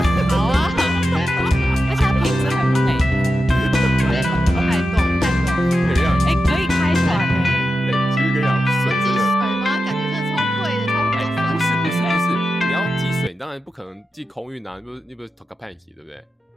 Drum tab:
HH |x-x-x-x-x-x-|x-x-x-x-x-x-|x-x-x-x-x-x-|x-x-x-x-x-x-|
SD |------o-----|------o-----|------o-----|------o-----|
T2 |------------|------------|------------|------------|
FT |------------|------------|------------|------------|
BD |o---o-------|o---o-------|o---o-------|o---o-------|

HH |x-x-x-------|------------|------------|------------|
SD |------o-o---|------------|------------|------------|
T2 |---------o--|------------|------------|------------|
FT |----------oo|------------|------------|------------|
BD |o---o-------|------------|------------|------------|

HH |------------|
SD |------------|
T2 |------------|
FT |------------|
BD |------------|